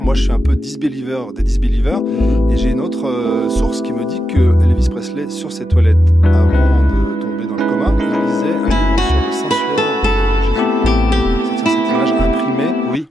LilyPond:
<<
  \new Staff \with { instrumentName = "Nylon-string guitar" } { \time 4/4 \key fis \minor \tempo 4 = 111 r1 | r1 | r1 | r1 |
e'8 fis'4 b'8 a'8 a'4. | g'8 g'4 e'4. r4 | }
  \new Staff \with { instrumentName = "Tine electric piano" } { \time 4/4 \key fis \minor <a cis' e' fis' gis'>2.~ <a cis' e' fis' gis'>8 <a c' e' g' b'>8 | <a c' e' g' b'>2 <a c' e' g' b'>2 | <g d' e' fis' b'>2.~ <g d' e' fis' b'>8 <g d' e' fis' b'>8 | <gis cis' dis' e' b'>2 <gis cis' dis' e' b'>8. <gis cis' dis' e' ais'>16 <gis cis' dis' e' b'>4 |
<a cis' e' fis' gis''>2.~ <a cis' e' fis' gis''>8 <a b c' e' g'>8 | <a b c' e' g'>2 <a b c' e' g'>2 | }
  \new Staff \with { instrumentName = "Sub bass" } { \clef bass \time 4/4 \key fis \minor fis,,8. cis,16 r4. fis,,4 r8 | a,,8. e,,16 r4. e,,16 r4 r16 | e,8. b,,16 r4. e,4. | cis,8. gis,,16 r4. gis,,16 r4 r16 |
fis,,8. cis,16 r4. fis,,4 r8 | a,,8. e,,16 r4. e,,16 r4 r16 | }
>>